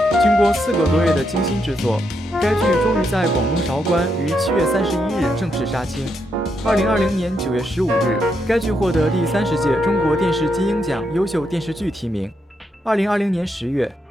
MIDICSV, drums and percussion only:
0, 0, Header, 1, 3, 480
1, 0, Start_track
1, 0, Key_signature, -5, "minor"
1, 0, Tempo, 311365
1, 353, Time_signature, 4, 2, 24, 8
1, 21205, End_track
2, 0, Start_track
2, 0, Title_t, "Cymbal swell"
2, 14087, Note_on_c, 9, 59, 39
2, 17521, Note_off_c, 9, 59, 0
2, 21205, End_track
3, 0, Start_track
3, 0, Title_t, "Drums"
3, 167, Note_on_c, 9, 51, 44
3, 175, Note_on_c, 9, 38, 42
3, 321, Note_off_c, 9, 51, 0
3, 329, Note_off_c, 9, 38, 0
3, 353, Note_on_c, 9, 51, 55
3, 361, Note_on_c, 9, 36, 25
3, 507, Note_off_c, 9, 51, 0
3, 515, Note_off_c, 9, 36, 0
3, 666, Note_on_c, 9, 38, 41
3, 821, Note_off_c, 9, 38, 0
3, 829, Note_on_c, 9, 44, 66
3, 829, Note_on_c, 9, 51, 61
3, 840, Note_on_c, 9, 36, 20
3, 983, Note_off_c, 9, 44, 0
3, 983, Note_off_c, 9, 51, 0
3, 994, Note_off_c, 9, 36, 0
3, 1135, Note_on_c, 9, 51, 52
3, 1289, Note_off_c, 9, 51, 0
3, 1319, Note_on_c, 9, 51, 59
3, 1323, Note_on_c, 9, 36, 24
3, 1473, Note_off_c, 9, 51, 0
3, 1477, Note_off_c, 9, 36, 0
3, 1626, Note_on_c, 9, 38, 50
3, 1780, Note_off_c, 9, 38, 0
3, 1803, Note_on_c, 9, 44, 55
3, 1803, Note_on_c, 9, 51, 60
3, 1805, Note_on_c, 9, 36, 23
3, 1957, Note_off_c, 9, 44, 0
3, 1957, Note_off_c, 9, 51, 0
3, 1959, Note_off_c, 9, 36, 0
3, 2100, Note_on_c, 9, 51, 48
3, 2254, Note_off_c, 9, 51, 0
3, 2271, Note_on_c, 9, 51, 60
3, 2280, Note_on_c, 9, 36, 19
3, 2425, Note_off_c, 9, 51, 0
3, 2434, Note_off_c, 9, 36, 0
3, 2750, Note_on_c, 9, 44, 54
3, 2750, Note_on_c, 9, 51, 70
3, 2760, Note_on_c, 9, 36, 25
3, 2904, Note_off_c, 9, 44, 0
3, 2904, Note_off_c, 9, 51, 0
3, 2914, Note_off_c, 9, 36, 0
3, 3062, Note_on_c, 9, 51, 49
3, 3217, Note_off_c, 9, 51, 0
3, 3237, Note_on_c, 9, 51, 63
3, 3244, Note_on_c, 9, 36, 26
3, 3391, Note_off_c, 9, 51, 0
3, 3398, Note_off_c, 9, 36, 0
3, 3721, Note_on_c, 9, 44, 61
3, 3721, Note_on_c, 9, 51, 63
3, 3722, Note_on_c, 9, 36, 18
3, 3875, Note_off_c, 9, 44, 0
3, 3875, Note_off_c, 9, 51, 0
3, 3877, Note_off_c, 9, 36, 0
3, 4020, Note_on_c, 9, 51, 47
3, 4028, Note_on_c, 9, 38, 37
3, 4174, Note_off_c, 9, 51, 0
3, 4182, Note_off_c, 9, 38, 0
3, 4203, Note_on_c, 9, 36, 22
3, 4203, Note_on_c, 9, 51, 65
3, 4357, Note_off_c, 9, 36, 0
3, 4357, Note_off_c, 9, 51, 0
3, 4683, Note_on_c, 9, 36, 19
3, 4685, Note_on_c, 9, 44, 58
3, 4685, Note_on_c, 9, 51, 68
3, 4837, Note_off_c, 9, 36, 0
3, 4839, Note_off_c, 9, 44, 0
3, 4839, Note_off_c, 9, 51, 0
3, 4993, Note_on_c, 9, 51, 48
3, 5000, Note_on_c, 9, 38, 51
3, 5147, Note_off_c, 9, 51, 0
3, 5154, Note_off_c, 9, 38, 0
3, 5163, Note_on_c, 9, 51, 57
3, 5165, Note_on_c, 9, 36, 19
3, 5317, Note_off_c, 9, 51, 0
3, 5319, Note_off_c, 9, 36, 0
3, 5474, Note_on_c, 9, 38, 57
3, 5628, Note_off_c, 9, 38, 0
3, 5634, Note_on_c, 9, 44, 58
3, 5634, Note_on_c, 9, 51, 60
3, 5643, Note_on_c, 9, 36, 21
3, 5788, Note_off_c, 9, 44, 0
3, 5788, Note_off_c, 9, 51, 0
3, 5797, Note_off_c, 9, 36, 0
3, 5936, Note_on_c, 9, 51, 49
3, 5944, Note_on_c, 9, 38, 38
3, 6090, Note_off_c, 9, 51, 0
3, 6098, Note_off_c, 9, 38, 0
3, 6122, Note_on_c, 9, 46, 43
3, 6123, Note_on_c, 9, 36, 29
3, 6276, Note_off_c, 9, 46, 0
3, 6277, Note_off_c, 9, 36, 0
3, 6596, Note_on_c, 9, 42, 53
3, 6750, Note_off_c, 9, 42, 0
3, 7078, Note_on_c, 9, 46, 44
3, 7080, Note_on_c, 9, 36, 31
3, 7232, Note_off_c, 9, 46, 0
3, 7235, Note_off_c, 9, 36, 0
3, 7550, Note_on_c, 9, 42, 51
3, 7704, Note_off_c, 9, 42, 0
3, 7848, Note_on_c, 9, 46, 39
3, 8002, Note_off_c, 9, 46, 0
3, 8037, Note_on_c, 9, 46, 40
3, 8040, Note_on_c, 9, 36, 29
3, 8191, Note_off_c, 9, 46, 0
3, 8194, Note_off_c, 9, 36, 0
3, 8518, Note_on_c, 9, 42, 50
3, 8672, Note_off_c, 9, 42, 0
3, 8813, Note_on_c, 9, 46, 42
3, 8967, Note_off_c, 9, 46, 0
3, 8996, Note_on_c, 9, 46, 43
3, 9000, Note_on_c, 9, 36, 32
3, 9150, Note_off_c, 9, 46, 0
3, 9154, Note_off_c, 9, 36, 0
3, 9167, Note_on_c, 9, 38, 29
3, 9321, Note_off_c, 9, 38, 0
3, 9331, Note_on_c, 9, 38, 44
3, 9468, Note_on_c, 9, 42, 47
3, 9485, Note_off_c, 9, 38, 0
3, 9622, Note_off_c, 9, 42, 0
3, 9947, Note_on_c, 9, 46, 41
3, 9958, Note_on_c, 9, 36, 31
3, 10101, Note_off_c, 9, 46, 0
3, 10112, Note_off_c, 9, 36, 0
3, 10122, Note_on_c, 9, 38, 28
3, 10276, Note_off_c, 9, 38, 0
3, 10276, Note_on_c, 9, 38, 38
3, 10430, Note_off_c, 9, 38, 0
3, 10430, Note_on_c, 9, 42, 49
3, 10584, Note_off_c, 9, 42, 0
3, 10738, Note_on_c, 9, 46, 41
3, 10892, Note_off_c, 9, 46, 0
3, 10919, Note_on_c, 9, 46, 42
3, 10920, Note_on_c, 9, 36, 34
3, 11073, Note_off_c, 9, 46, 0
3, 11074, Note_off_c, 9, 36, 0
3, 11389, Note_on_c, 9, 42, 45
3, 11543, Note_off_c, 9, 42, 0
3, 11695, Note_on_c, 9, 46, 39
3, 11849, Note_off_c, 9, 46, 0
3, 11880, Note_on_c, 9, 36, 31
3, 11884, Note_on_c, 9, 46, 40
3, 12034, Note_off_c, 9, 36, 0
3, 12038, Note_off_c, 9, 46, 0
3, 12340, Note_on_c, 9, 42, 49
3, 12495, Note_off_c, 9, 42, 0
3, 12642, Note_on_c, 9, 46, 39
3, 12796, Note_off_c, 9, 46, 0
3, 12825, Note_on_c, 9, 46, 42
3, 12833, Note_on_c, 9, 36, 31
3, 12979, Note_off_c, 9, 46, 0
3, 12987, Note_off_c, 9, 36, 0
3, 13303, Note_on_c, 9, 42, 51
3, 13457, Note_off_c, 9, 42, 0
3, 13597, Note_on_c, 9, 46, 37
3, 13751, Note_off_c, 9, 46, 0
3, 13778, Note_on_c, 9, 49, 52
3, 13785, Note_on_c, 9, 36, 49
3, 13932, Note_off_c, 9, 49, 0
3, 13939, Note_off_c, 9, 36, 0
3, 21205, End_track
0, 0, End_of_file